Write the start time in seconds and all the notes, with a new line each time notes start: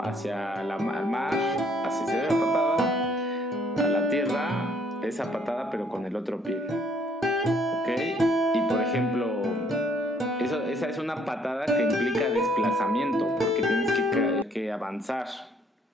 Already playing: G3 C#4
0.04 A2
0.56 G3
0.79 E3 G4
1.29 C#4 G4
1.53 E2
1.58 E4
2.08 G4
2.29 E3 E4
2.78 B3
3.03 E2
3.52 G#3
3.76 E3 D4
4.25 G#3 B3
4.50 B2
5.23 E3 G#4
5.95 E2
6.45 D4
6.69 E3 E4
7.22 G4
7.44 B2 E4
7.97 G4
8.19 E3 E4
8.70 B3
8.93 B2
9.44 A3
9.69 D#3 D4
10.20 B3
10.44 F#2
11.16 D#3
11.68 D4
11.90 A2 G4
12.15 A4
12.38 E4 B4
12.64 A3 E4
13.13 E4
13.37 E2 A4
13.63 G4
13.88 G4
14.12 A3 C#4